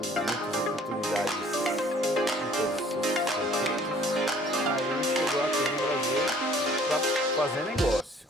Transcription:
Already playing: D#3 G#3 C4 F4 C5 C6, riser
0.03 F1, open hi-hat
0.16 F1 C4 D#4 F4 G#4 D5 F5
0.28 C5 D#5 D#6, kick, clap
0.41 F1 G#4
0.53 C4 D#4 F4 G#4 C5 D5 D6, open hi-hat
0.66 F1 G#4
0.78 C5 C6, kick
0.91 C4
1.03 F1 C4 D#4 F4 G#4 D#5, open hi-hat
1.16 F1, finger snap, open hi-hat
1.28 F4 D#5 D#6, kick, clap
1.41 C4 D#4 F4 G#4 C5
1.53 F1 D5 D6, open hi-hat
1.66 F1 F5, finger snap
1.78 C4 D#4 F4 G#4 C5 C6, kick
1.91 G#4
2.03 G#1 G#4, open hi-hat
2.16 G#1 C4 D#4 F4 G#4 D5
2.28 D#5 D#6, kick, clap
2.41 F1 C4
2.53 C4 D#4 F4 G#4 C5 D5 D6, open hi-hat
2.66 F1
2.78 F4 C5 C6, kick
2.91 kick
3.03 D#1 C4 D#4 F4 G#4 D#5, open hi-hat
3.16 D#1 F5, finger snap
3.28 C5 D#5 D#6, kick, clap
3.41 C4 D#4 F4 G#4 C5
3.53 F1 G#4 D5 D6, open hi-hat
3.66 F1 G#4, finger snap
3.78 C4 D#4 F4 G#4 C5 C6, kick
3.91 C4
4.03 F1, open hi-hat
4.16 F1 C4 D#4 F4 G#4 D5
4.28 F4 D#5 D#6, kick, clap
4.53 C4 D#4 F4 G#4 C5 D5 D6, open hi-hat
4.66 F1 F5
4.78 C4 D#4 F4 G#4 C5 C6, kick
4.91 C4
5.03 F1, open hi-hat
5.16 F1 C4 D#4 F4 G#4 D5, finger snap, open hi-hat
5.28 F4 D#5 D#6, kick, clap
5.53 F1 C4 D#4 F4 G#4 C5 D5 D6, open hi-hat
5.66 F1 F5, finger snap
5.78 C4 D#4 F4 G#4 C5 C6, kick
5.91 C4
6.03 G#1, open hi-hat
6.16 G#1 C4 D#4 F4 G#4 D5
6.28 G#4 D#5 D#6, kick, clap
6.41 F1 C4
6.53 D5 D6, open hi-hat
6.66 F1 C4 D#4 F4 G#4 D5
6.78 C4 D#4 F4 G#4 C5 C6, kick
6.91 C4, kick, open hi-hat
7.03 C4 D#4 F4 G#4 C5, open hi-hat
7.16 D#1 C4, finger snap
7.53 high tom
7.66 mid tom
7.78 D#3 G#3 C4 D#4 F4 G#4 C5 C6, kick, crash, shekere
7.90 shekere

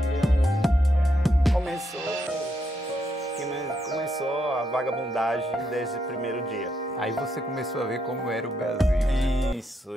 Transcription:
Already playing: C#2 F3 C#4 D#4 C5 D#5 F5
0.03 closed hi-hat
0.23 C#2, kick, closed hi-hat
0.44 G#2 G5, closed hi-hat
0.64 C#2 F5, kick, closed hi-hat
0.85 closed hi-hat
1.05 closed hi-hat
1.25 C#2, kick, closed hi-hat
1.46 kick, snare, reverse cymbal
1.66 G5
2.06 D#5
2.27 D#4 A#4 C#5 D#5 G5, downlifter
2.89 C#5
3.70 F5
3.91 D#5
4.92 F5
5.34 D#5
5.54 C4 G4 D#5 F5
6.15 D#5
6.97 G5
7.17 F5
8.19 G5
8.61 D#5
8.79 F1 D#4 F4 D#5 F5 G5, kick, closed hi-hat
9.01 closed hi-hat
9.21 closed hi-hat
9.42 C#5, closed hi-hat

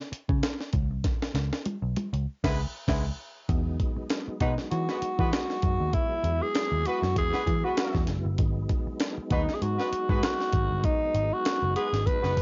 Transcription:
0.12 muted picked electric bass stroke, closed hi-hat
0.29 C#3, kick
0.43 snare, closed hi-hat
0.61 snare
0.73 C#2, kick, closed hi-hat
0.90 C2
1.04 kick, snare, closed hi-hat
1.22 snare
1.34 C#2, snare, closed hi-hat
1.53 snare
1.65 closed hi-hat, high tom
1.82 B1
1.96 closed hi-hat, high tom
2.13 C#2, closed hi-hat
2.44 C#2 G#3 B3 E4 B4, kick, snare, crash
2.88 C#2 G#3 B3 E4 B4, kick, snare, crash
3.48 E2 F#3 G#3 B3 D#4, kick, closed hi-hat
3.80 kick, closed hi-hat
3.96 muted picked electric bass stroke
4.10 snare, closed hi-hat
4.28 muted picked electric bass stroke
4.40 B2 G#3 B3 D#4 F#4 B4, kick, closed hi-hat
4.58 snare
4.71 E3 F#4, closed hi-hat
4.89 G#3 B3 F#4 B4, snare
5.02 muted picked electric bass stroke, closed hi-hat
5.19 E3 G#3 B3 F#4 B4, kick
5.32 F#4, snare, closed hi-hat
5.50 snare
5.62 F#2, kick, closed hi-hat
5.80 D#2
5.93 E4, kick, closed hi-hat
6.24 E2, closed hi-hat
6.42 G#4
6.55 snare, closed hi-hat
6.72 D#2
6.85 G#3 B3 F#4 B4, closed hi-hat
7.02 F#2, snare
7.16 E2 G#4, kick, closed hi-hat
7.33 G#3 B3 F#4 B4, snare
7.47 E3, kick, closed hi-hat
7.64 G#3 B3 F#4 B4
7.77 snare, closed hi-hat
7.95 E2, kick, snare
8.07 F#1, snare, closed hi-hat
8.25 G1
8.38 G#1 G#3 D#4, kick, closed hi-hat
8.69 kick, closed hi-hat
8.87 muted picked electric bass stroke
9.00 snare, closed hi-hat
9.18 muted picked electric bass stroke
9.31 D#2 G#3 B3 D#4 F#4 B4, kick, closed hi-hat
9.49 snare
9.55 G#4
9.62 G#2 F#4, closed hi-hat
9.78 G#3 B3 F#4 B4, snare
9.93 muted picked electric bass stroke, closed hi-hat
10.09 G#2 G#3 B3 F#4 B4, kick
10.23 F#4, snare, closed hi-hat
10.41 snare
10.53 G#1, kick, closed hi-hat
10.71 G1
10.84 D#4, kick, closed hi-hat
11.15 G#1, closed hi-hat
11.33 F#4
11.45 snare, closed hi-hat
11.62 F#1
11.76 G#3 B3 F#4 G#4 B4, closed hi-hat
11.93 G#1, snare, closed hi-hat
12.06 B4, kick, closed hi-hat
12.22 F#1 G#3 B3 F#4 B4, snare
12.37 kick, open hi-hat

